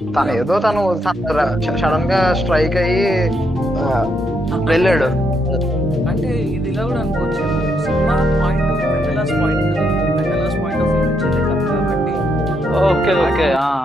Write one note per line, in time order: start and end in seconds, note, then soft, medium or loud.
0.00 0.17 G#2 medium
0.21 1.03 G2 medium
1.16 1.37 A#1 medium
1.16 1.37 A#2 medium
1.41 1.61 A1 medium
1.41 1.61 A2 medium
1.41 1.61 F3 medium
1.65 1.86 G1 medium
1.65 1.86 G2 medium
1.65 1.95 A#3 medium
1.89 2.09 F1 medium
1.89 2.10 F2 medium
2.13 2.96 A#1 medium
2.13 2.96 A#2 medium
2.13 2.34 G3 medium
2.37 2.67 F3 medium
2.84 3.05 A#3 medium
3.08 3.29 A1 medium
3.08 3.29 A2 medium
3.08 3.38 A3 medium
3.32 3.53 F1 medium
3.32 3.53 F2 medium
3.57 3.78 G1 medium
3.57 3.78 G2 medium
3.57 3.87 C4 medium
3.80 4.01 A1 medium
3.80 4.01 A2 medium
4.05 4.25 A#1 medium
4.05 4.25 A#2 medium
4.05 4.34 A#3 medium
4.29 4.49 G1 medium
4.29 4.49 G2 medium
4.52 4.72 A1 medium
4.52 4.73 A2 medium
4.52 4.81 A3 medium
4.76 4.97 A#1 medium
4.76 4.96 A#2 medium
5.00 5.82 C2 medium
5.00 5.82 C3 medium
5.00 5.30 G3 medium
5.47 5.68 F3 medium
5.72 5.92 D#3 medium
5.96 6.16 A#1 medium
5.96 6.16 A#2 medium
5.96 6.77 D3 medium
6.19 6.39 A1 medium
6.19 6.39 A2 medium
6.43 6.63 G1 medium
6.43 6.64 G2 medium
6.67 6.87 F1 medium
6.67 6.87 F2 medium
6.91 7.21 D#1 medium
6.91 7.20 D#2 medium
6.91 7.11 G3 medium
7.15 7.35 F3 medium
7.15 7.35 A#4 medium
7.38 7.67 G1 medium
7.38 7.67 G2 medium
7.38 7.58 D#3 medium
7.38 7.67 D#5 medium
7.62 7.82 D3 medium
7.85 8.68 D#1 medium
7.85 8.68 D#2 medium
7.85 8.68 G3 medium
7.85 8.06 C5 medium
8.10 8.39 A#4 medium
8.58 8.78 D#5 medium
8.82 9.12 F1 medium
8.82 9.11 F2 medium
8.82 9.03 F3 medium
8.82 9.12 D5 medium
9.05 9.26 D3 medium
9.29 9.59 G#1 medium
9.29 9.59 G#2 medium
9.29 9.49 D#3 medium
9.29 9.59 F5 medium
9.53 9.74 F3 medium
9.76 10.06 G1 medium
9.76 10.06 G2 medium
9.76 9.97 G3 medium
9.76 10.06 D#5 loud
10.01 10.21 D#3 medium
10.25 10.55 A#1 medium
10.25 10.55 A#2 medium
10.25 10.46 F3 medium
10.25 10.55 D5 medium
10.50 10.70 G3 medium
10.73 11.03 D#1 medium
10.73 11.02 D#2 medium
10.73 11.56 G#3 medium
10.73 11.03 C5 medium
11.21 11.50 F1 medium
11.21 11.51 F2 medium
11.21 11.42 A#4 medium
11.45 11.65 G#4 medium
11.68 11.98 G1 medium
11.68 11.98 G2 medium
11.68 11.89 G3 medium
11.68 12.51 G4 medium
11.92 12.13 F3 medium
12.16 12.46 A#1 medium
12.16 12.47 A#2 medium
12.16 12.38 D#3 medium
12.41 12.61 D3 medium
12.64 12.94 D2 medium
12.64 12.94 D3 medium
12.64 13.47 F3 medium
12.64 12.85 A#4 medium
12.89 13.10 A4 medium
12.89 13.09 F5 medium
13.13 13.43 C2 medium
13.13 13.43 C3 medium
13.13 13.34 G4 medium
13.13 13.43 A#5 medium
13.37 13.56 F4 medium